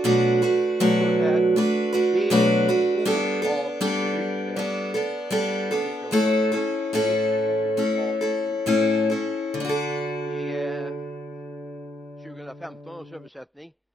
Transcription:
\new Staff \with { instrumentName = "Steel-string acoustic guitar" } { \time 4/4 \key d \major \tempo 4 = 75 <b, fis a d' fis' b'>8 <a d' fis' b'>8 <b, fis a d' fis' b'>4 <a d' fis' b'>8 <a d' fis' b'>8 <b, fis a d' fis' b'>8 <a d' fis' b'>8 | <g b d' a'>8 <b d' a'>8 <g b d' a'>4 <g b d' a'>8 <b d' a'>8 <g b d' a'>8 <b d' a'>8 | <a, a cis' e' a'>8 <cis' e' a'>8 <a, a cis' e' a'>4 <a cis' e' a'>8 <cis' e' a'>8 <a, a cis' e' a'>8 <cis' e' a'>8 | <d d' fis' a'>1 | }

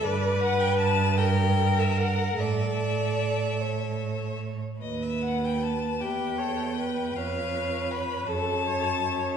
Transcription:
<<
  \new Staff \with { instrumentName = "Violin" } { \time 6/8 \key a \mixolydian \tempo 4. = 52 d''8 fis''16 g''16 a''8 g''8. e''16 fis''8 | e''2~ e''8 r8 | dis''16 e''16 fis''16 g''16 a''8 g''4. | eis''4 b''8 a''4. | }
  \new Staff \with { instrumentName = "Viola" } { \time 6/8 \key a \mixolydian b'4. bes'4. | a'2~ a'16 r8. | r4. b'8 cis''8 b'8~ | b'4. a'8 cis''8 cis''8 | }
  \new Staff \with { instrumentName = "Violin" } { \time 6/8 \key a \mixolydian b'4. bes'4. | d''4. cis''4~ cis''16 r16 | b'4. g'8 a'8 b'8 | cis''4. cis''4. | }
  \new Staff \with { instrumentName = "Cello" } { \clef bass \time 6/8 \key a \mixolydian g,2. | a,2~ a,8. r16 | dis,4. e,4. | eis,4. fis,4. | }
>>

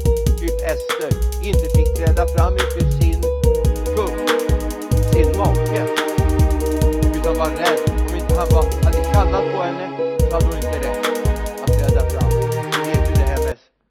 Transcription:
<<
  \new Staff \with { instrumentName = "Steel-string acoustic guitar" } { \time 4/4 \key gis \minor \tempo 4 = 142 ais'8 gis'8 b'4 ais'8 gis'4 b'8 | ais'8 gis'8 b'4 ais'8 gis'4 b'8 | ais'8 gis'8 b'4 ais'8 gis'4 b'8 | ais'8 g'8 ais'4 gis'8 g'4 ais'8 |
ais'8 gis'8 b'4 ais'8 gis'4 b'8 | ais'8 gis'8 b'4 ais'8 gis'4 b'8 | ais'8 gis'8 b'4 ais'8 gis'4 b'8 | ais'8 g'8 ais'4 gis'8 g'4 ais'8 | }
  \new Staff \with { instrumentName = "String section" } { \time 4/4 \key gis \minor r1 | r1 | <gis b dis'>1 | <dis g' ais'>1 |
<gis b>1 | <cis cis' e' gis'>1 | <gis b dis'>1 | <dis dis' g' ais'>1 | }
  \new Staff \with { instrumentName = "808-style bass" } { \clef bass \time 4/4 \key gis \minor gis,,8 gis,,8. b,,8 r8. b,,4 gis,,8 | cis,8. cis,8. cis,4 cis8 cis,4 | gis,,8 gis,,8 dis,16. gis,,16. r8. gis,,8 r8 gis,8 | dis,8. ais,4 r8. dis,8 cis,4 |
gis,,8 gis,,8. b,,8 r8. b,,4 gis,,8 | cis,8. cis,8. cis,8 r2 | gis,,8 gis,,8 dis,16. gis,,16. r8. gis,,8 r8 gis,8 | dis,8. ais,4 r8. dis,8 cis,4 | }
  \new DrumStaff \with { instrumentName = "Drums" } \drummode { \time 4/4 <hh bd>16 hh16 <hh bd>16 hh16 hh16 hh16 hh16 hh16 <hc hh>16 hh16 <hh bd>16 hh16 hh16 hh16 <hh bd>32 hh32 hh32 hh32 | <hh bd>16 hh16 hh16 <hh bd>16 hh16 hh16 <hh bd>8 <hc hh>16 hh16 <hh bd>16 hh16 <hh bd>16 hh16 hh8 | <hh bd>16 hh16 <hh bd>16 hh16 hh16 hh16 hh16 hh16 <hc hh>16 hh16 <hh bd>16 hh16 hh16 hh16 <hh bd>32 hh32 hh32 hh32 | <hh bd>16 hh16 hh16 <hh bd>16 hh16 hh16 hh16 hh16 <hc hh>16 hh16 <hh bd>16 hh16 <hh bd>16 hh16 hh32 hh32 hh32 hh32 |
<hh bd>16 hh16 <hh bd>16 hh16 hh16 hh16 hh16 hh16 <hc hh>16 hh16 <hh bd>16 hh16 hh16 hh16 <hh bd>32 hh32 hh32 hh32 | <hh bd>16 hh16 hh16 <hh bd>16 hh16 hh16 <hh bd>8 r4 r4 | <hh bd>16 hh16 <hh bd>16 hh16 hh16 hh16 hh16 hh16 <hc hh>16 hh16 <hh bd>16 hh16 hh16 hh16 <hh bd>32 hh32 hh32 hh32 | <hh bd>16 hh16 hh16 <hh bd>16 hh16 hh16 hh16 hh16 <hc hh>16 hh16 <hh bd>16 hh16 <hh bd>16 hh16 hh32 hh32 hh16 | }
>>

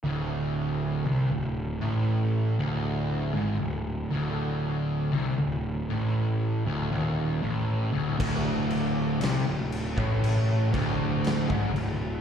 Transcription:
<<
  \new Staff \with { instrumentName = "Distorted electric guitar" } { \clef bass \time 4/4 \key c \dorian \tempo 4 = 59 d,4 c16 d,8 a,8. d,8. gis,16 d,8 | d,4 c16 d,8 a,8. d,16 ees,8 a,8 d,16 | d,4 c16 d,8 a,8. d,8. gis,16 d,8 | }
  \new Staff \with { instrumentName = "Overdriven electric guitar" } { \clef bass \time 4/4 \key c \dorian r1 | r1 | d,4 c16 d,8 a,8. d,8. gis,16 d,8 | }
  \new Staff \with { instrumentName = "Picked electric bass" } { \clef bass \time 4/4 \key c \dorian d,,4 c,16 d,,8 a,,8. d,,8. gis,,16 d,,8 | d,,4 c,16 d,,8 a,,8. d,,16 ees,,8 a,,8 d,,16 | d,,4 c,16 d,,8 a,,8. d,,8. gis,,16 d,,8 | }
  \new DrumStaff \with { instrumentName = "Drums" } \drummode { \time 4/4 r4 r4 r4 r4 | r4 r4 r4 r4 | <cymc bd>8 cymc8 <cymc sn>8 cymc16 bd16 cymc8 <cymc bd sn>8 <cymc sn>16 bd16 cymc8 | }
>>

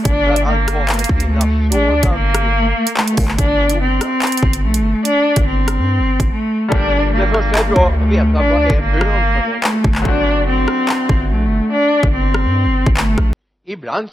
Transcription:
<<
  \new Staff \with { instrumentName = "Grand piano" } { \time 4/4 \key g \minor \tempo 4 = 144 r1 | r1 | r1 | r1 |
<bes, g d' a'>1~ | <bes, g d' a'>1 | <fis a c' d' fis'>1~ | <fis a c' d' fis'>1 | }
  \new Staff \with { instrumentName = "Cello" } { \time 4/4 \key g \minor d'4 bes2 a4 | d'4 bes2 a4 | d'4 c'2 a4 | d'4 c'2 a4 |
d'4 bes2 a4 | d'4 bes2 a4 | d'4 c'2 a4 | d'4 c'2 a4 | }
  \new Staff \with { instrumentName = "808-style bass" } { \clef bass \time 4/4 \key g \minor g,,2~ g,,8 d,4. | a,,16. d,16. g,,4.~ g,,16 r4 g,,8 | g,,8. fis,,16. g,,16. r4 g,,8 bes,,16. g,,16. r16 | r8. g,,4 g,8 g,,8 g,,16 r4 |
g,,2~ g,,8 d,4. | a,,16. d,16. g,,4.~ g,,16 r4 g,,8 | g,,8. fis,,16. g,,16. r4 g,,8 bes,,16. g,,16. r16 | r8. g,,4 g,8 g,,8 g,,8. bes,,8 | }
  \new DrumStaff \with { instrumentName = "Drums" } \drummode { \time 4/4 <hh bd>8. hh16 r8 <hh ss>8 <hc hh>32 hh32 hh32 hh32 bd16 hh16 r16 hh8. | hh8. <hh bd>16 r8 <hh ss>8 r8. hh16 hc16 hh16 <hho bd>16 hc16 | <hh bd>8. hh16 r8 <hh ss>8 <hc hh>32 hh32 hh32 hh32 bd16 hh16 r16 hh8. | hh8. <hh bd>16 r8 <hh ss>8 r8. <hh bd>16 r4 |
bd4 r8 ss8 hc8 bd8 r4 | r8. bd16 r8 ss8 r4 hc8 bd16 hc16 | bd4 r8 ss8 hc8 bd8 r4 | r8. bd16 r8 ss8 r8. bd16 hc8 <bd ss>8 | }
>>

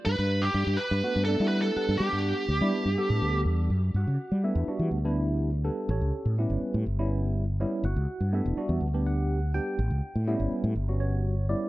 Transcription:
<<
  \new Staff \with { instrumentName = "Lead electric guitar" } { \time 4/4 \key e \dorian \tempo 4 = 123 b'8. g'8. b'4 a'8 b'16 a'8. | g'2. r4 | r1 | r1 |
r1 | r1 | }
  \new Staff \with { instrumentName = "Tine electric piano" } { \time 4/4 \key e \dorian << { r1 | r1 | <fis' fis''>4 <g' b' e''>4 r2 | <cis' g' a' cis''>4 <g' b'>4 r2 |
<fis' fis''>4 <g' b' e''>4 r8 fis''4 g''8~ | g''4 r4. cis''4 d''8 | } \\ { r2 <a b d' fis'>16 r16 <a b d' a'>16 <a b d' e'>8. <g b d' fis''>8~ | <g b d' fis''>4 r16 <g b d' e'>8 r16 <g b d' a'>4. r8 | r4 <a b d' e'>8 <g b d' fis'>8 r16 <g b d' e'>4 r16 <g b d' a'>8 | r4 <g b cis' e'>4 r16 <g b cis' e'>4 r16 <g b cis' e'>8 |
r4 <a b d' e'>8 <g b d' fis'>8 r16 <g b d' g'>4 r16 <g b d' g'>8 | r4 <g b cis' e'>4 r16 <g b cis' fis'>4 r16 <g b cis' e'>8 | } >> }
  \new Staff \with { instrumentName = "Fretless electric bass" } { \clef bass \time 4/4 \key e \dorian g,16 g,8. g,16 g,16 r16 g,16 r16 g,8 g8. r16 g,16 | g16 g,8 r16 d,16 g16 r16 g,16 r16 a,16 d,8 e,8 fis,8 | g,16 cis16 r16 g8 e,16 r16 e16 d,2 | a,,16 cis,16 r16 a,8 g,,16 r16 a,16 g,,2 |
g,,16 cis,16 r16 g,8 e,,16 r16 e,16 d,2 | a,,16 cis,16 r16 a,8 g,,16 r16 a,16 g,,2 | }
>>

